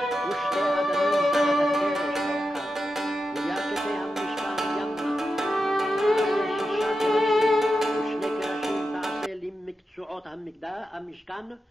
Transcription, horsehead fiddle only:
0.00 0.14 B4 loud
0.12 2.96 D5 loud
5.01 5.22 D4 medium
5.20 5.43 E4 medium
5.41 6.04 G4 loud
6.03 6.26 A4 loud
6.24 6.66 G4 loud
6.65 8.24 A4 loud

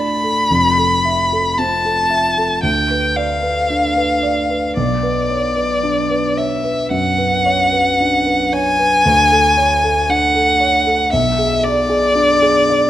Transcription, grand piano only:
0.00 0.52 A2 soft
0.00 0.53 D4 soft
0.00 0.23 A4 soft
0.00 0.52 D5 soft
0.23 0.51 A4 soft
0.50 2.59 F1 soft
0.50 2.59 F2 soft
0.78 1.21 A4 soft
1.05 1.47 E5 soft
1.32 1.74 A4 soft
1.59 2.00 C4 soft
1.85 2.26 A4 soft
2.10 2.52 E5 soft
2.38 2.64 A4 soft
2.63 4.73 D2 soft
2.91 3.33 B4 soft
3.17 3.59 D5 soft
3.43 3.86 B4 soft
3.70 4.13 D4 soft
3.97 4.39 B4 soft
4.23 4.66 D5 soft
4.50 4.77 B4 soft
4.77 6.87 B1 soft
5.03 5.46 B4 soft
5.30 5.72 C#5 soft
5.56 5.99 B4 soft
5.83 6.26 D4 soft
6.10 6.53 B4 soft
6.37 6.80 C#5 soft
6.64 7.08 B4 soft
6.91 7.35 F#2 soft
7.18 7.62 B4 soft
7.46 7.89 C#5 soft
7.73 8.16 B4 soft
8.00 8.43 D4 soft
8.27 8.69 B4 soft
8.53 8.95 C#5 medium
8.79 9.05 B4 soft
9.05 11.09 D2 medium
9.31 9.73 A4 soft
9.57 9.99 C#5 medium
9.84 10.25 A4 soft
10.09 10.51 D4 soft
10.35 10.76 A4 soft
10.60 11.02 C#5 soft
10.87 11.13 A4 soft
11.13 12.90 B1 medium
11.38 11.79 G#4 soft
11.64 12.05 D5 medium
11.89 12.32 G#4 medium
12.15 12.59 D4 soft
12.42 12.88 G#4 medium
12.70 12.90 D5 medium

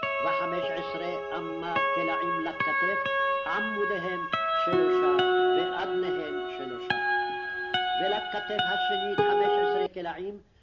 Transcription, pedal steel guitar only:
0.03 1.75 C#5 medium
1.76 2.59 C#5 medium
2.60 3.04 C#5 medium
3.06 4.37 C#5 medium
4.33 5.19 E5 medium
5.19 6.90 F#5 loud
6.90 7.74 G#5 loud
7.74 8.58 F#5 medium
8.59 9.84 F#5 medium

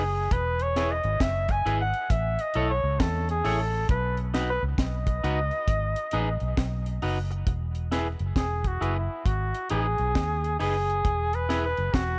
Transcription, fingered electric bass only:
0.00 0.27 F#1 medium
0.32 1.00 E1 medium
1.05 1.19 G#1 loud
1.66 1.91 G#1 loud
2.10 2.36 A1 medium
2.56 2.81 B1 medium
2.84 2.98 C#2 medium
3.00 3.41 E2 loud
3.45 3.85 A1 medium
3.89 4.58 B1 loud
4.63 4.77 C#2 medium
4.78 5.19 B1 loud
5.24 5.49 C#2 loud
5.68 5.94 G#1 loud
6.13 6.39 A1 loud
6.41 6.56 B1 medium
6.58 6.98 B1 loud
7.03 7.43 F#1 medium
7.47 8.16 E1 loud
8.20 8.35 F#1 medium
8.36 8.77 E1 loud
8.82 9.07 F#1 loud
9.26 9.52 G#1 medium
9.71 9.97 A1 medium
9.99 10.14 B1 loud
10.16 10.56 D#2 loud
10.61 11.01 F#1 medium
11.05 11.74 E1 loud
11.78 11.93 F#1 medium
11.94 12.18 E1 medium

